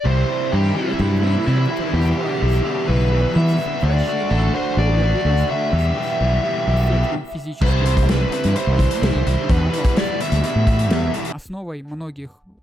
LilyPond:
<<
  \new Staff \with { instrumentName = "Lead electric guitar" } { \time 4/4 \key c \lydian \tempo 4 = 127 c''4 g'8 e'4. e'4 | g'2 b'4 e''4 | d''4 a'8 c''8 d''4. e''8~ | e''2. r4 |
c''4 b'4 c''4 c''4 | b'4 d''8 e''2 r8 | }
  \new Staff \with { instrumentName = "Overdriven electric guitar" } { \clef bass \time 4/4 \key c \lydian <c e g c' e'>8 <g c' e'>8 <e g c' e'>8 <c e g c' e'>8 <e g c' e'>8 <c e g c' e'>8 <e g c' e'>8 <g c' e'>8 | <e, b, e g b e'>8 <e g b e'>8 <e g b e'>8 <e, b, e g b e'>8 <e g b e'>8 <e, b, e g b e'>8 <e g b e'>8 <e g b e'>8 | <d a d' fis'>8 <a d' fis'>8 <d a d' fis'>8 <d a d' fis'>8 <d a d' fis'>8 <d a d' fis'>8 <d a d' fis'>8 <a d' fis'>8 | <e, b, e g b g'>8 <e g b g'>8 <e g b g'>8 <e, b, e g b g'>8 <e g b g'>8 <e, b, e g b g'>8 r4 |
<c e g c' e'>8 <c e g c' e'>8 <c e g c' e'>8 <c e g c' e'>8 <c e g c' e'>8 <c e g c' e'>8 <c e g c' e'>8 <c e g c' e'>8 | <e, b, e g b e'>8 <e, b, e g b e'>8 <e, b, e g b e'>8 <e, b, e g b e'>8 <e, b, e g b e'>8 <e, b, e g b e'>8 <e, b, e g b e'>8 <e, b, e g b e'>8 | }
  \new Staff \with { instrumentName = "Fingered electric bass" } { \clef bass \time 4/4 \key c \lydian c,8 r8 g,8 r8 g,4 c8 r8 | e,8 r8 b,,8 r8 b,,4 e8 r8 | d,8 r8 a,,8 r8 a,,4 d,8 r8 | e,8 r8 b,,8 r8 b,,4 r4 |
c,4.~ c,16 g,16 r16 c,8 r16 c,16 c,16 c,16 r16 | e,8 r4 r16 d,16 r16 a,8. e,8 r8 | }
  \new DrumStaff \with { instrumentName = "Drums" } \drummode { \time 4/4 r4 r4 r4 r4 | r4 r4 r4 r4 | r4 r4 r4 r4 | r4 r4 r4 r4 |
<cymc bd>8 hh16 <hh bd>16 <hh sn>8 hh16 <hh sn>16 hh8 <hh bd>16 hh16 <hh sn>8 hh8 | <hh bd>8 hh16 <hh bd>16 <hh sn>8 hh16 hh16 hh8 <hh bd>16 hh16 <hh sn>8 hh16 hh16 | }
>>